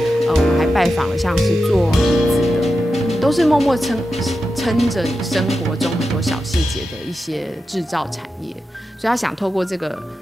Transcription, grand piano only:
0, 0, Header, 1, 2, 480
1, 0, Start_track
1, 0, Tempo, 483092
1, 839, Tempo, 545455
1, 1799, Time_signature, 4, 2, 24, 8
1, 1799, Tempo, 589391
1, 7782, End_track
2, 0, Start_track
2, 0, Title_t, "Grand piano"
2, 0, Program_c, 0, 0
2, 368, Note_on_c, 0, 56, 68
2, 369, Note_on_c, 0, 62, 64
2, 370, Note_on_c, 0, 60, 63
2, 372, Note_on_c, 0, 65, 76
2, 649, Note_off_c, 0, 56, 0
2, 650, Note_off_c, 0, 60, 0
2, 650, Note_off_c, 0, 62, 0
2, 651, Note_off_c, 0, 65, 0
2, 1750, Note_on_c, 0, 46, 65
2, 1770, Note_on_c, 0, 53, 64
2, 1800, Note_on_c, 0, 56, 59
2, 1827, Note_on_c, 0, 60, 66
2, 1848, Note_on_c, 0, 62, 77
2, 5598, Note_off_c, 0, 46, 0
2, 5608, Note_off_c, 0, 53, 0
2, 5621, Note_off_c, 0, 56, 0
2, 5635, Note_off_c, 0, 60, 0
2, 5645, Note_off_c, 0, 62, 0
2, 7782, End_track
0, 0, End_of_file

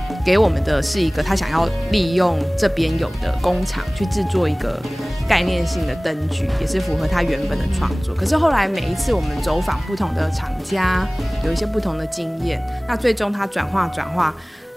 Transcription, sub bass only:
0, 0, Header, 1, 2, 480
1, 0, Start_track
1, 0, Key_signature, -4, "minor"
1, 0, Tempo, 487805
1, 1887, Time_signature, 4, 2, 24, 8
1, 11417, End_track
2, 0, Start_track
2, 0, Title_t, "Sub bass"
2, 0, Program_c, 0, 38
2, 340, Note_on_c, 0, 41, 81
2, 625, Note_off_c, 0, 41, 0
2, 685, Note_on_c, 0, 29, 86
2, 773, Note_off_c, 0, 29, 0
2, 1166, Note_on_c, 0, 29, 90
2, 1464, Note_off_c, 0, 29, 0
2, 1542, Note_on_c, 0, 29, 78
2, 1826, Note_off_c, 0, 29, 0
2, 1882, Note_on_c, 0, 29, 99
2, 1971, Note_off_c, 0, 29, 0
2, 2264, Note_on_c, 0, 41, 85
2, 2547, Note_off_c, 0, 41, 0
2, 2607, Note_on_c, 0, 29, 91
2, 2694, Note_off_c, 0, 29, 0
2, 3088, Note_on_c, 0, 29, 88
2, 3384, Note_off_c, 0, 29, 0
2, 3465, Note_on_c, 0, 29, 79
2, 3748, Note_off_c, 0, 29, 0
2, 3810, Note_on_c, 0, 29, 98
2, 3895, Note_off_c, 0, 29, 0
2, 4182, Note_on_c, 0, 41, 87
2, 4466, Note_off_c, 0, 41, 0
2, 4528, Note_on_c, 0, 29, 88
2, 4614, Note_off_c, 0, 29, 0
2, 5011, Note_on_c, 0, 29, 77
2, 5306, Note_off_c, 0, 29, 0
2, 5384, Note_on_c, 0, 36, 83
2, 5667, Note_off_c, 0, 36, 0
2, 5725, Note_on_c, 0, 29, 97
2, 5812, Note_off_c, 0, 29, 0
2, 6104, Note_on_c, 0, 41, 84
2, 6387, Note_off_c, 0, 41, 0
2, 6448, Note_on_c, 0, 29, 88
2, 6534, Note_off_c, 0, 29, 0
2, 6924, Note_on_c, 0, 29, 91
2, 7222, Note_off_c, 0, 29, 0
2, 7303, Note_on_c, 0, 29, 78
2, 7587, Note_off_c, 0, 29, 0
2, 7650, Note_on_c, 0, 29, 95
2, 7736, Note_off_c, 0, 29, 0
2, 8024, Note_on_c, 0, 41, 84
2, 8307, Note_off_c, 0, 41, 0
2, 8367, Note_on_c, 0, 29, 87
2, 8454, Note_off_c, 0, 29, 0
2, 8848, Note_on_c, 0, 29, 92
2, 9144, Note_off_c, 0, 29, 0
2, 9223, Note_on_c, 0, 29, 81
2, 9507, Note_off_c, 0, 29, 0
2, 9564, Note_on_c, 0, 29, 100
2, 9652, Note_off_c, 0, 29, 0
2, 9944, Note_on_c, 0, 41, 86
2, 10227, Note_off_c, 0, 41, 0
2, 10289, Note_on_c, 0, 29, 87
2, 10375, Note_off_c, 0, 29, 0
2, 10774, Note_on_c, 0, 29, 89
2, 11067, Note_off_c, 0, 29, 0
2, 11143, Note_on_c, 0, 29, 76
2, 11417, Note_off_c, 0, 29, 0
2, 11417, End_track
0, 0, End_of_file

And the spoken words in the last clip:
给我们的是一个他想要利用这边有的工厂去制作一个概念性的灯具，也是符合他原本的创作。可是后来每一次我们走访不同的厂家，有一些不同的经验，那最终他转化转化，